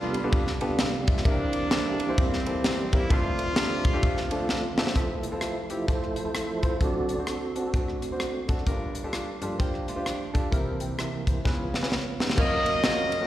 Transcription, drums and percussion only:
0.14 ride medium
0.33 kick loud
0.33 ride medium
0.47 snare soft
0.61 ride medium
0.79 snare loud
0.79 ride medium
1.07 kick loud
1.07 ride medium
1.17 snare soft
1.25 kick loud
1.25 ride medium
1.53 ride medium
1.71 snare loud
1.71 ride medium
2.00 ride medium
2.18 kick loud
2.18 ride medium
2.33 snare soft
2.46 ride medium
2.64 snare loud
2.64 ride medium
2.93 kick medium
2.93 ride medium
3.10 kick loud
3.10 ride medium
3.39 ride medium
3.56 snare loud
3.56 ride medium
3.85 kick loud
3.85 ride medium
4.03 kick loud
4.03 ride medium
4.17 snare soft
4.31 ride medium
4.49 snare medium
4.78 snare loud
4.87 snare medium
4.96 kick medium
4.96 closed hi-hat medium
5.23 closed hi-hat medium
5.41 cross-stick loud
5.41 closed hi-hat medium
5.70 closed hi-hat medium
5.88 kick medium
5.88 closed hi-hat medium
6.03 cross-stick soft
6.16 closed hi-hat medium
6.35 cross-stick loud
6.35 closed hi-hat medium
6.63 kick medium
6.63 closed hi-hat medium
6.81 kick medium
6.81 closed hi-hat medium
7.09 closed hi-hat medium
7.27 cross-stick loud
7.27 closed hi-hat medium
7.56 closed hi-hat medium
7.74 kick loud
7.74 closed hi-hat medium
7.88 cross-stick soft
8.02 closed hi-hat medium
8.20 cross-stick loud
8.20 closed hi-hat medium
8.49 kick medium
8.49 closed hi-hat medium
8.58 cross-stick soft
8.67 kick medium
8.67 closed hi-hat medium
8.95 closed hi-hat medium
9.13 cross-stick medium
9.13 closed hi-hat medium
9.42 closed hi-hat medium
9.60 kick medium
9.60 closed hi-hat medium
9.74 cross-stick soft
9.88 closed hi-hat medium
10.06 cross-stick loud
10.06 closed hi-hat medium
10.35 kick medium
10.35 closed hi-hat medium
10.52 kick medium
10.52 closed hi-hat medium
10.80 closed hi-hat medium
10.99 cross-stick medium
10.99 closed hi-hat medium
11.27 kick medium
11.27 closed hi-hat medium
11.45 kick loud
11.45 snare soft
11.74 snare medium
11.83 snare medium
11.92 snare medium
12.20 snare medium
12.30 snare medium
12.38 kick loud
12.38 crash medium
12.66 ride medium
12.84 snare loud
12.84 ride medium
13.12 ride medium

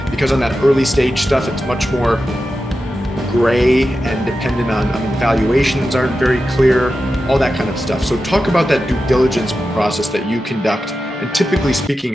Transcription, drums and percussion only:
0.07 kick loud
0.07 open hi-hat medium
0.29 kick medium
0.29 open hi-hat soft
0.50 snare loud
0.50 open hi-hat medium
0.72 open hi-hat medium
0.93 kick loud
0.93 open hi-hat medium
1.15 open hi-hat medium
1.27 kick medium
1.38 snare loud
1.38 open hi-hat medium
1.60 open hi-hat medium
1.83 kick loud
1.83 open hi-hat medium
2.04 kick medium
2.04 open hi-hat medium
2.17 snare soft
2.27 snare loud
2.27 open hi-hat medium
2.49 open hi-hat medium
2.71 kick loud
2.71 open hi-hat medium
2.94 open hi-hat medium
3.05 kick medium
3.17 snare loud
3.17 open hi-hat medium
3.39 open hi-hat medium
3.61 kick loud
3.61 open hi-hat medium
3.83 kick medium
3.83 open hi-hat medium
4.05 snare loud
4.05 open hi-hat medium
4.28 open hi-hat medium
4.49 kick loud
4.49 open hi-hat medium
4.71 open hi-hat medium
4.82 kick medium
4.94 snare loud
4.94 open hi-hat medium
5.16 open hi-hat medium
5.38 kick loud
5.38 open hi-hat medium
5.59 kick medium
5.59 open hi-hat medium
5.71 snare soft
5.82 snare loud
5.82 open hi-hat medium
6.04 open hi-hat medium
6.26 kick loud
6.26 open hi-hat medium
6.49 open hi-hat medium
6.59 kick medium
6.59 snare soft
6.70 snare loud
6.70 open hi-hat medium
6.93 open hi-hat medium
7.14 kick loud
7.14 open hi-hat medium
7.36 kick medium
7.36 open hi-hat medium
7.49 snare soft
7.59 snare loud
7.59 open hi-hat medium
7.81 open hi-hat medium
8.02 kick loud
8.02 open hi-hat medium
8.25 open hi-hat medium
8.36 kick medium
8.36 snare soft
8.47 snare loud
8.47 open hi-hat medium
8.70 open hi-hat medium
8.91 kick loud
8.91 open hi-hat medium
9.13 kick medium
9.13 open hi-hat medium
9.36 snare loud
9.36 open hi-hat medium
9.58 open hi-hat medium
11.56 kick loud
11.56 crash loud
11.78 ride medium

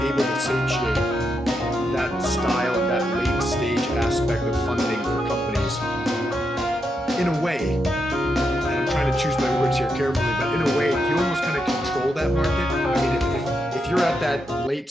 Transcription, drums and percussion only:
0.18 snare loud
0.18 closed hi-hat medium
0.44 snare soft
0.44 closed hi-hat medium
0.70 closed hi-hat medium
0.95 kick medium
0.95 closed hi-hat medium
1.20 closed hi-hat medium
1.46 snare loud
1.46 closed hi-hat medium
1.72 closed hi-hat medium
1.97 closed hi-hat medium
2.23 closed hi-hat medium
2.48 snare loud
2.48 closed hi-hat medium
2.74 closed hi-hat medium
3.00 closed hi-hat medium
3.25 kick loud
3.25 closed hi-hat medium
3.51 closed hi-hat medium
3.77 snare loud
3.77 closed hi-hat medium
4.02 kick medium
4.02 closed hi-hat medium
4.28 closed hi-hat medium
4.53 closed hi-hat medium
4.78 snare loud
4.78 closed hi-hat medium
5.04 closed hi-hat medium
5.30 closed hi-hat medium
5.55 kick medium
5.55 crash medium
5.80 closed hi-hat medium
6.06 snare medium
6.06 closed hi-hat medium
6.32 closed hi-hat medium
6.57 snare soft
6.57 closed hi-hat medium
6.83 closed hi-hat medium
7.08 snare medium
7.08 closed hi-hat medium
7.34 closed hi-hat soft
7.59 closed hi-hat medium
7.85 kick medium
7.85 closed hi-hat medium
8.10 closed hi-hat medium
8.36 snare loud
8.36 closed hi-hat medium
8.61 closed hi-hat medium
8.87 closed hi-hat medium
9.12 closed hi-hat medium
9.38 snare medium
9.38 closed hi-hat medium
9.64 closed hi-hat soft
9.89 closed hi-hat medium
10.15 kick medium
10.15 closed hi-hat medium
10.40 closed hi-hat medium
10.66 snare loud
10.66 closed hi-hat medium
10.91 closed hi-hat medium
11.17 snare soft
11.17 closed hi-hat medium
11.42 snare soft
11.42 closed hi-hat medium
11.68 snare loud
11.68 closed hi-hat medium
11.94 closed hi-hat medium
12.19 closed hi-hat medium
12.44 kick medium
12.44 closed hi-hat medium
12.70 closed hi-hat medium
12.96 snare loud
12.96 closed hi-hat medium
13.21 kick medium
13.21 closed hi-hat medium
13.46 closed hi-hat medium
13.71 closed hi-hat soft
13.97 snare medium
13.97 closed hi-hat medium
14.22 closed hi-hat soft
14.48 closed hi-hat medium

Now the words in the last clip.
able to satiate that style that late stage aspect of funding for companies in a way and i'm trying to choose my words here carefully but in a way do you almost kind of control that market? I mean if if if you're at that late